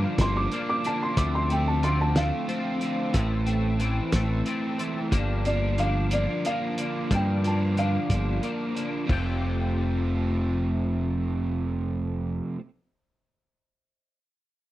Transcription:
Already playing: G2 D3 F3 A#3 D4
0.18 G1 F3 A#3 D4 C6, kick, snare, closed hi-hat
0.37 D6
0.52 F3 A#3 D4, closed hi-hat
0.69 D6
0.84 D3 A#3 D4 A5, closed hi-hat
1.03 C6
1.17 D2 D3 F3 A3 C4 D6, kick, closed hi-hat
1.35 C6
1.49 A3 C4 G5, closed hi-hat
1.68 A5
1.82 D3 F3 A3 C4 C6, closed hi-hat
2.01 A5
2.15 A3 C4 F5, snare, closed hi-hat
2.47 F3 A3 C4, closed hi-hat
2.80 D3 A3 C4, closed hi-hat
3.13 A1 A2 E3 A3 C4, kick, closed hi-hat
3.46 A3 C4, closed hi-hat
3.79 E3 A3 C4, closed hi-hat
4.12 A1 A3 C4, kick, snare, closed hi-hat
4.46 E3 A3 C4, closed hi-hat
4.78 E3 A3 C4, closed hi-hat
5.11 G1 G2 F3 A#3 D4, kick, closed hi-hat
5.45 F3 A#3 D4 D5, closed hi-hat
5.78 D3 F3 A#3 D4 F5, closed hi-hat
6.10 F3 A#3 D4 D5, closed hi-hat
6.45 F3 A#3 D4 F5, closed hi-hat
6.77 D3 A#3 D4, closed hi-hat
7.11 G2 F3 A#3 D4 G5, kick, closed hi-hat
7.44 F3 A#3 D4 A5, closed hi-hat
7.76 D3 F3 A#3 D4 F5, closed hi-hat
8.10 G1 F3 A#3 D4, kick, closed hi-hat
8.42 F3 A#3 D4, closed hi-hat
8.74 D3 A#3 D4, closed hi-hat
9.06 F1 F2 C3 F3 A3, kick, floor tom, crash
9.10 A3 C4 G4

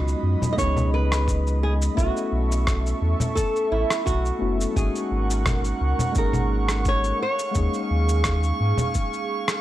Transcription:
Already playing: C#2 F#3 G#3 B3 C#4 D#4 F4 F#4 D#5 B5
0.08 cabasa
0.23 F#2
0.42 low conga, cabasa
0.53 G#3 B3 D#5
0.58 C#2 C#4 D#4 G#4 C#5, kick, cabasa
0.77 low conga, cabasa
0.94 B4
1.12 cross-stick, cabasa
1.28 kick, cabasa
1.47 cabasa
1.63 G#4
1.82 cabasa
1.93 A3 B3 C#4 F#4
1.98 B1 E4 A4 E5 C#6, kick, cabasa
2.17 cabasa
2.32 B1
2.52 cabasa
2.67 kick, cross-stick, cabasa
2.86 cabasa
3.02 E2
3.20 low conga, cabasa
3.35 A4, kick, cabasa
3.56 cabasa
3.72 A1 E4
3.90 cross-stick, cabasa
4.06 B1 F#4, kick, cabasa
4.25 cabasa
4.39 F#1 A3 B3 C#4 E4 F#4
4.61 cabasa
4.72 G#3 A#3 C#4 A#4 F#5 C#6
4.76 G#1 D#4 F#4 G#4 C#6, kick, cabasa
4.96 cabasa
5.11 G#1
5.30 cabasa
5.46 kick, cross-stick, low conga, cabasa
5.64 cabasa
5.81 C#2
5.99 low conga, cabasa
6.12 G#3 A#3 C#4, cabasa
6.16 G#1 D#4 G#4 A#4, kick
6.33 low conga, cabasa
6.69 cross-stick, cabasa
6.85 C#5, kick, cabasa
7.04 cabasa
7.21 G#4 C#5 F5
7.39 cabasa
7.51 G#3 A#3 C#4, cabasa
7.55 D#2 D#4 G#4, kick
7.74 cabasa
7.91 D#2
8.09 cabasa
8.24 kick, cross-stick, cabasa
8.43 cabasa
8.60 G#2
8.78 low conga, cabasa
8.94 kick, cabasa
9.13 cabasa
9.48 cross-stick, cabasa

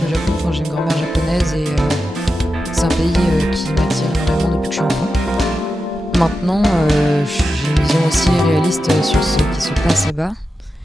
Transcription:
Already playing: F3 D4 E4 B4 C5
0.03 muted clean electric guitar stroke
0.15 F3 C4 E4 A4, kick, snare, open hi-hat
0.26 E2 F3 D4 E4 A4, muted clean electric guitar stroke, kick
0.39 D2, muted clean electric guitar stroke, closed hi-hat
0.53 muted clean electric guitar stroke
0.65 closed hi-hat
0.76 F3 D4 E4 C5, muted clean electric guitar stroke
0.89 D3 C5 E5, muted clean electric guitar stroke, snare, closed hi-hat
1.03 F3 C4 E4 A4
1.15 D2 F3 C4 E4 A4 C5, kick, open hi-hat
1.27 G#1, muted clean electric guitar stroke
1.40 G1 F3 B3 E4 A4, kick, closed hi-hat
1.65 F3 B3 E4 B4, closed hi-hat
1.77 G1 F3 B3 E4 A4, kick, snare
1.90 G2, snare, closed hi-hat
2.03 muted clean electric guitar stroke
2.15 F3 B3 E4 A4, open hi-hat
2.27 F2 F3 B3 E4 A4, muted clean electric guitar stroke, kick
2.40 E2, muted clean electric guitar stroke, kick, closed hi-hat
2.54 F3 B3 E4 A4
2.65 F3 B3 E4 A4, closed hi-hat
2.77 F3 B3 E4 A4, kick
2.90 D2, muted clean electric guitar stroke, snare, closed hi-hat
3.04 muted clean electric guitar stroke
3.14 C2 G3 C4 F4 A#4, kick, open hi-hat
3.28 G3 C4 F4 A#4
3.40 G3 C4 F4 A#4, closed hi-hat
3.65 G3 C4 F4 C5, closed hi-hat
3.77 C2 G3 C4 F4 A#4, kick, snare
3.90 C3, snare, closed hi-hat
4.03 muted clean electric guitar stroke, snare
4.15 G3 C4 F4 A#4, kick, open hi-hat
4.27 D2 G3 C4 F4 A#4, muted clean electric guitar stroke, kick
4.40 C2, muted clean electric guitar stroke, closed hi-hat
4.53 muted clean electric guitar stroke
4.65 closed hi-hat
4.77 G3 C4 F4 A#4, muted clean electric guitar stroke
4.89 C3, muted clean electric guitar stroke, snare, closed hi-hat
5.02 muted clean electric guitar stroke
5.14 C2 G3 C4 F4 A#4, kick, open hi-hat
5.27 B1 G3 C4 F4 A#4
5.39 A#1 F3 G3 A3 A#3 D4 F4 A4, kick, snare, crash
5.45 A#3
6.14 A#1 F3 A#3 D4 A4, kick, snare
6.63 A#1 F3 G3 A#3 D4 F4 A4 F5, kick, snare
6.89 A#1 F3 A#3 D4 A4, kick, snare, crash
7.38 D2 D3 F3 G3 C4 E4 G4, kick, crash
7.63 F3 C4 E4 A4, closed hi-hat
7.76 D2 F3 C4 E4 G4, kick
7.89 D3, snare, closed hi-hat
8.01 muted clean electric guitar stroke, snare
8.14 F3 C4 E4 G4, kick, open hi-hat
8.26 C3 F3 C4 E4 G4, muted clean electric guitar stroke, kick
8.38 G2 F3 C4 E4 G4, muted clean electric guitar stroke, closed hi-hat
8.51 muted clean electric guitar stroke
8.64 closed hi-hat
8.76 muted clean electric guitar stroke
8.88 G#2 D#3 G#3 A#3 C4 F#4 A#4, muted clean electric guitar stroke, snare, closed hi-hat
9.01 muted clean electric guitar stroke
9.13 G#1 F#3 G#3 A#3 C4 F#4 G#4 A#4, kick, open hi-hat
9.26 G#1 F#3 A#3 C4 G#4
9.39 G1 F3 A3 B3 E4 G4 A4 E5, kick, closed hi-hat
9.64 F3 B3 E4 B4, closed hi-hat
9.76 G1 F3 B3 E4 A4, kick, snare
9.89 G2, snare, closed hi-hat
10.02 muted clean electric guitar stroke, snare

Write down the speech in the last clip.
le Japon. Enfin, j'ai une grand-mère japonaise et euh, c'est un pays euh, qui m'attire énormément depuis que je suis enfant. Maintenant, euh, j'ai une vision aussi réaliste sur ce qui se passe là-bas